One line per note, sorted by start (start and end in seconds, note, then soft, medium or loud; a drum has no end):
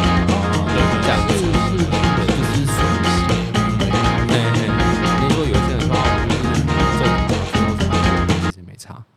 0.00 0.65 F2 medium
0.00 0.24 F3 medium
0.00 shekere medium
0.04 0.23 F3 medium
0.04 0.23 A#3 medium
0.04 0.18 C4 medium
0.04 0.17 D#4 medium
0.04 0.23 D#4 medium
0.04 0.16 G#4 medium
0.04 0.24 G#4 loud
0.04 kick medium
0.04 snare soft
0.04 closed hi-hat medium
0.17 muted clean electric guitar stroke soft
0.17 kick medium
0.17 closed hi-hat soft
0.28 muted clean electric guitar stroke soft
0.28 snare medium
0.28 closed hi-hat medium
0.28 high conga medium
0.28 shekere medium
0.41 0.54 F3 medium
0.41 0.54 A#3 medium
0.41 0.54 D#4 medium
0.41 0.54 G#4 loud
0.41 muted clean electric guitar stroke soft
0.41 closed hi-hat soft
0.41 shekere soft
0.53 0.75 D#3 medium
0.53 muted clean electric guitar stroke soft
0.53 closed hi-hat medium
0.53 shekere medium
0.66 1.39 F1 medium
0.66 1.14 F3 medium
0.66 1.15 A#3 medium
0.66 1.15 D#4 medium
0.66 1.15 G#4 loud
0.66 snare soft
0.66 high conga medium
0.78 1.00 F3 medium
0.78 0.93 C4 medium
0.78 0.93 D#4 medium
0.78 0.92 G#4 medium
0.78 kick medium
0.78 open hi-hat medium
0.78 low conga medium
0.78 shekere soft
0.91 muted clean electric guitar stroke soft
0.91 closed hi-hat soft
0.91 high conga medium
0.91 shekere medium
1.02 1.26 F3 medium
1.02 1.17 C4 medium
1.02 1.17 D#4 medium
1.02 1.16 G#4 loud
1.02 closed hi-hat medium
1.02 shekere medium
1.17 1.28 D#4 soft
1.17 1.28 G#4 medium
1.17 kick medium
1.17 closed hi-hat soft
1.28 1.50 D#3 medium
1.28 muted clean electric guitar stroke soft
1.28 snare medium
1.28 closed hi-hat medium
1.28 high conga medium
1.28 shekere medium
1.41 1.78 G#1 medium
1.41 snare soft
1.41 closed hi-hat soft
1.41 shekere soft
1.52 1.75 F3 medium
1.52 1.67 C4 medium
1.52 1.66 D#4 medium
1.52 1.65 G#4 medium
1.52 kick medium
1.52 closed hi-hat medium
1.52 high conga medium
1.52 shekere medium
1.67 muted clean electric guitar stroke soft
1.67 closed hi-hat soft
1.78 2.03 F1 medium
1.78 2.00 F3 medium
1.78 muted clean electric guitar stroke soft
1.78 closed hi-hat soft
1.78 low conga medium
1.78 shekere medium
1.92 2.04 D#4 soft
1.92 2.03 G#4 medium
1.92 snare medium
1.92 closed hi-hat soft
1.92 shekere soft
2.03 2.17 A#1 medium
2.03 2.22 F3 medium
2.03 2.17 F3 medium
2.03 2.24 F3 medium
2.03 2.22 A#3 medium
2.03 2.16 C4 medium
2.03 2.16 C#4 medium
2.03 2.23 D#4 medium
2.03 2.16 G#4 medium
2.03 2.23 G#4 medium
2.03 kick medium
2.03 closed hi-hat medium
2.03 shekere medium
2.17 2.41 A#1 medium
2.17 muted clean electric guitar stroke soft
2.17 kick medium
2.17 closed hi-hat soft
2.28 2.49 D#3 medium
2.28 muted clean electric guitar stroke soft
2.28 snare medium
2.28 closed hi-hat soft
2.28 high conga medium
2.28 shekere medium
2.41 2.78 G#1 medium
2.41 2.53 F3 medium
2.41 2.53 A#3 medium
2.41 2.54 D#4 medium
2.41 2.54 G#4 medium
2.41 muted clean electric guitar stroke soft
2.41 snare soft
2.41 closed hi-hat soft
2.41 high conga medium
2.41 shekere soft
2.52 2.75 C#3 medium
2.52 muted clean electric guitar stroke soft
2.52 closed hi-hat medium
2.52 shekere medium
2.67 3.15 F3 medium
2.67 3.15 A#3 medium
2.67 3.15 D#4 medium
2.67 3.16 G#4 loud
2.67 closed hi-hat soft
2.77 3.27 F2 medium
2.77 3.01 D#3 medium
2.77 2.92 F3 medium
2.77 2.92 C4 medium
2.77 2.91 C#4 medium
2.77 2.91 G#4 medium
2.77 kick medium
2.77 open hi-hat medium
2.77 low conga medium
2.77 shekere soft
2.92 muted clean electric guitar stroke soft
2.92 closed hi-hat soft
2.92 high conga medium
2.92 shekere medium
3.03 3.18 F3 medium
3.03 3.26 F3 medium
3.03 3.17 C4 medium
3.03 3.17 C#4 medium
3.03 3.16 G#4 medium
3.03 closed hi-hat medium
3.03 shekere medium
3.17 3.28 C4 soft
3.17 3.29 C#4 soft
3.17 3.28 G#4 medium
3.17 kick medium
3.17 closed hi-hat soft
3.29 3.43 A#1 medium
3.29 3.51 F3 medium
3.29 muted clean electric guitar stroke soft
3.29 snare medium
3.29 closed hi-hat soft
3.29 high conga medium
3.29 shekere medium
3.44 shekere soft
3.54 3.79 A#1 medium
3.54 3.68 F3 medium
3.54 3.76 G#3 medium
3.54 3.67 C4 medium
3.54 3.66 C#4 medium
3.54 3.66 G#4 medium
3.54 closed hi-hat medium
3.54 high conga medium
3.54 shekere medium
3.67 muted clean electric guitar stroke soft
3.67 closed hi-hat soft
3.79 3.93 A#1 medium
3.79 4.01 G3 medium
3.79 muted clean electric guitar stroke soft
3.79 closed hi-hat soft
3.79 low conga medium
3.79 shekere medium
3.90 4.02 C4 soft
3.90 4.03 C#4 medium
3.90 4.03 G#4 medium
3.90 snare medium
3.90 closed hi-hat soft
3.90 shekere soft
3.95 4.65 A#2 medium
4.04 4.17 F3 medium
4.04 4.23 F3 medium
4.04 4.26 F3 medium
4.04 4.23 A#3 medium
4.04 4.16 C4 medium
4.04 4.16 C#4 medium
4.04 4.24 D#4 medium
4.04 4.16 G#4 medium
4.04 4.24 G#4 loud
4.04 kick medium
4.04 closed hi-hat medium
4.04 shekere medium
4.17 muted clean electric guitar stroke soft
4.17 kick medium
4.17 closed hi-hat soft
4.29 4.51 D#3 medium
4.29 muted clean electric guitar stroke soft
4.29 snare medium
4.29 closed hi-hat medium
4.29 high conga medium
4.29 shekere medium
4.42 4.54 F3 medium
4.42 4.55 A#3 medium
4.42 4.55 D#4 medium
4.42 4.55 A#4 loud
4.42 muted clean electric guitar stroke soft
4.42 closed hi-hat soft
4.42 shekere soft
4.53 4.75 D#3 medium
4.53 muted clean electric guitar stroke soft
4.53 snare soft
4.53 closed hi-hat medium
4.53 shekere medium
4.68 5.40 A#1 medium
4.68 5.16 F3 medium
4.68 5.16 A#3 medium
4.68 5.16 D#4 medium
4.68 5.16 G#4 loud
4.68 high conga medium
4.78 4.92 F3 medium
4.78 5.00 F3 medium
4.78 4.91 C4 medium
4.78 4.91 C#4 medium
4.78 4.90 G#4 medium
4.78 kick medium
4.78 open hi-hat medium
4.78 low conga medium
4.78 shekere soft
4.92 muted clean electric guitar stroke soft
4.92 closed hi-hat soft
4.92 high conga medium
4.92 shekere medium
5.02 5.17 F3 medium
5.02 5.25 F3 medium
5.02 5.15 C4 medium
5.02 5.15 C#4 medium
5.02 5.15 G#4 loud
5.02 closed hi-hat medium
5.06 shekere medium
5.16 5.28 C4 soft
5.16 5.28 C#4 soft
5.16 5.28 G#4 soft
5.16 kick medium
5.16 closed hi-hat soft
5.16 high conga medium
5.29 5.51 D#3 medium
5.29 muted clean electric guitar stroke soft
5.29 snare medium
5.29 closed hi-hat medium
5.29 high conga loud
5.29 shekere medium
5.43 5.79 C#2 medium
5.43 closed hi-hat soft
5.43 shekere soft
5.53 5.67 F3 medium
5.53 5.75 F3 medium
5.53 5.68 C4 medium
5.53 5.67 C#4 medium
5.53 5.67 G#4 medium
5.53 kick medium
5.53 closed hi-hat medium
5.53 high conga medium
5.53 shekere medium
5.68 muted clean electric guitar stroke soft
5.68 closed hi-hat soft
5.79 6.04 G1 medium
5.79 6.01 D#3 medium
5.79 muted clean electric guitar stroke soft
5.79 closed hi-hat soft
5.79 low conga medium
5.79 shekere medium
5.92 6.02 C4 medium
5.92 6.03 C#4 soft
5.92 6.03 G#4 medium
5.92 snare medium
5.92 closed hi-hat soft
5.92 shekere soft
6.03 6.17 F1 loud
6.03 6.23 F3 medium
6.03 6.23 A#3 medium
6.03 6.16 D#4 medium
6.03 6.24 D#4 medium
6.03 6.15 G#4 loud
6.03 6.24 G#4 loud
6.03 muted clean electric guitar stroke medium
6.03 kick medium
6.03 closed hi-hat medium
6.03 shekere medium
6.16 6.42 F1 medium
6.16 muted clean electric guitar stroke soft
6.16 kick medium
6.16 closed hi-hat soft
6.27 6.51 D#3 medium
6.27 muted clean electric guitar stroke soft
6.27 snare medium
6.27 closed hi-hat medium
6.27 high conga medium
6.27 shekere medium
6.41 6.78 D#2 medium
6.41 6.55 F3 medium
6.41 6.55 A#3 medium
6.41 6.55 D#4 medium
6.41 6.55 G#4 medium
6.41 muted clean electric guitar stroke soft
6.41 closed hi-hat soft
6.41 high conga medium
6.41 shekere soft
6.53 6.76 C#3 medium
6.53 muted clean electric guitar stroke soft
6.53 closed hi-hat medium
6.53 shekere medium
6.67 7.15 F3 medium
6.67 7.15 A#3 medium
6.67 7.16 D#4 medium
6.67 7.16 A#4 loud
6.67 snare soft
6.67 closed hi-hat soft
6.77 7.27 C2 medium
6.77 7.01 D#3 medium
6.77 6.92 C4 medium
6.77 6.90 D#4 medium
6.77 6.90 G#4 medium
6.77 kick medium
6.77 open hi-hat medium
6.77 low conga medium
6.77 shekere soft
6.91 muted clean electric guitar stroke soft
6.91 closed hi-hat soft
6.91 high conga medium
6.91 shekere medium
7.03 7.26 F3 medium
7.03 7.17 C4 medium
7.03 7.16 D#4 medium
7.03 7.14 G#4 medium
7.03 closed hi-hat medium
7.03 shekere medium
7.15 7.27 D#4 soft
7.15 7.27 G#4 medium
7.15 kick medium
7.15 closed hi-hat soft
7.28 7.43 F1 medium
7.28 muted clean electric guitar stroke soft
7.28 snare medium
7.28 closed hi-hat soft
7.28 high conga medium
7.28 shekere medium
7.43 snare soft
7.43 shekere soft
7.53 7.79 F1 medium
7.53 7.75 G#3 medium
7.53 7.67 C4 medium
7.53 7.68 D#4 medium
7.53 7.65 G#4 medium
7.53 closed hi-hat medium
7.53 high conga medium
7.53 shekere medium
7.66 muted clean electric guitar stroke soft
7.66 closed hi-hat soft
7.78 7.93 F1 medium
7.78 8.01 G3 medium
7.78 muted clean electric guitar stroke soft
7.78 closed hi-hat soft
7.78 low conga medium
7.78 shekere medium
7.91 8.50 F2 medium
7.91 8.02 D#4 soft
7.91 8.02 G#4 medium
7.91 snare medium
7.91 closed hi-hat soft
7.91 shekere soft
8.02 8.23 F3 medium
8.02 8.26 F3 medium
8.02 8.23 A#3 medium
8.02 8.17 C4 medium
8.02 8.24 D#4 medium
8.02 8.15 G#4 medium
8.02 8.24 G#4 loud
8.02 muted clean electric guitar stroke medium
8.02 kick medium
8.02 closed hi-hat medium
8.02 shekere medium
8.16 muted clean electric guitar stroke soft
8.16 kick medium
8.16 closed hi-hat soft
8.28 8.50 D#3 medium
8.28 muted clean electric guitar stroke soft
8.28 snare medium
8.28 closed hi-hat soft
8.28 high conga medium
8.28 shekere medium
8.42 8.50 F3 medium
8.42 8.50 A#3 medium
8.42 8.50 D#4 medium
8.42 8.50 G#4 medium
8.42 muted clean electric guitar stroke soft
8.42 snare soft
8.42 closed hi-hat soft
8.42 shekere soft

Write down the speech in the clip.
啊，对对，这样子对对对对。是是对就是随喜。回啊，嘿嘿对嘿。对，那时候有一些人说啊，我就是很严重什么，他最后说啊一元，那其实没差。